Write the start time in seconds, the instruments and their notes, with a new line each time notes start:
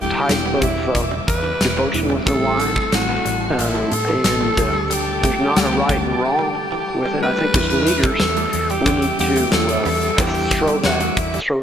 Already playing: fingered electric bass E1, fm electric piano G3 B3 D4 E4, string machine G3 E5 D6, alto saxophone G4
0.12 muted clean electric guitar stroke
0.28 fingered electric bass E1, fm electric piano G3 B3 D4 E4, muted clean electric guitar stroke, snare, closed hi-hat
0.46 clean electric guitar B3
0.61 fingered electric bass E1, clean electric guitar G3, alto saxophone E4, kick, closed hi-hat
0.95 fingered electric bass E1, kick, closed hi-hat
1.11 clean electric guitar G3
1.27 fingered electric bass E2, alto saxophone B4, muted clean electric guitar stroke, kick, closed hi-hat
1.44 clean electric guitar E3
1.61 fingered electric bass E1, snare, closed hi-hat
1.77 clean electric guitar G3
1.93 fingered electric bass E1, fm electric piano G3 B3 D4 E4, muted clean electric guitar stroke, closed hi-hat
2.10 clean electric guitar G3
2.26 fingered electric bass A1, fm electric piano G3 A3 C4 E4, clean electric guitar G3, string machine A4 A5 C6, alto saxophone A4, kick, closed hi-hat
2.59 clean electric guitar A3, closed hi-hat
2.76 muted clean electric guitar stroke, kick
2.92 fingered electric bass A1, fm electric piano G3 A3 C4 E4, alto saxophone F#4, muted clean electric guitar stroke, snare, closed hi-hat
3.09 clean electric guitar B3
3.25 fingered electric bass A1, clean electric guitar G3, closed hi-hat
3.52 alto saxophone F#4
3.58 fingered electric bass A1, alto saxophone E4, closed hi-hat
3.75 clean electric guitar G3
3.92 fingered electric bass A2, alto saxophone A4, muted clean electric guitar stroke, closed hi-hat
4.08 clean electric guitar E3
4.24 fingered electric bass A1, snare, closed hi-hat
4.41 clean electric guitar G3
4.57 fingered electric bass D2, fm electric piano G3 A3 D4 G4, string machine D6, muted clean electric guitar stroke, kick, closed hi-hat
4.74 clean electric guitar G3
4.90 clean electric guitar G3, alto saxophone G4, closed hi-hat
5.23 clean electric guitar A3, kick, closed hi-hat
5.40 muted clean electric guitar stroke
5.56 fingered electric bass D2, fm electric piano G3 A3 D4 G4, muted clean electric guitar stroke, snare, closed hi-hat
5.73 clean electric guitar B3
5.89 fingered electric bass D2, clean electric guitar G3, kick, closed hi-hat
6.25 alto saxophone G4
6.39 clean electric guitar G3
6.55 muted clean electric guitar stroke
6.72 clean electric guitar E3
7.06 clean electric guitar G3
7.21 fm electric piano G3 A3 D4 G4, alto saxophone B4, muted clean electric guitar stroke
7.39 clean electric guitar G3
7.54 fingered electric bass E2, clean electric guitar E3, fm electric piano G3 B3 D4 E4, string machine G3 E5 D6, kick, crash, cowbell
7.70 closed hi-hat
7.87 muted clean electric guitar stroke, closed hi-hat
8.03 clean electric guitar G3, alto saxophone A4, kick, closed hi-hat
8.20 fingered electric bass E2, snare, cowbell
8.37 clean electric guitar A3, closed hi-hat
8.53 fingered electric bass E2, muted clean electric guitar stroke, closed hi-hat
8.70 clean electric guitar G3, alto saxophone G4, closed hi-hat
8.86 fingered electric bass E2, clean electric guitar B3, kick, closed hi-hat, cowbell
9.02 closed hi-hat
9.19 fingered electric bass E2, fm electric piano G3 B3 D4 F#5, alto saxophone G4, muted clean electric guitar stroke, closed hi-hat
9.36 clean electric guitar A3, closed hi-hat
9.52 fingered electric bass E2, alto saxophone A4, snare, cowbell
9.69 closed hi-hat
9.85 fingered electric bass E2, clean electric guitar B3, open hi-hat
10.02 closed hi-hat
10.18 fingered electric bass E2, clean electric guitar E3, fm electric piano G3 B3 D4 E4, alto saxophone G4, kick, closed hi-hat, cowbell
10.35 closed hi-hat
10.51 muted clean electric guitar stroke, kick, closed hi-hat
10.67 clean electric guitar G3, closed hi-hat
10.84 fingered electric bass E2, alto saxophone F#4, snare, cowbell
11.00 clean electric guitar A3, closed hi-hat
11.17 fingered electric bass E2, alto saxophone E4, muted clean electric guitar stroke, kick, closed hi-hat
11.34 clean electric guitar G3, closed hi-hat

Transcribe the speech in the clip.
type of uh, devotion with their wife, um, and uh, there's not a right and wrong with it. I think as leaders, we need to uh, throw that throw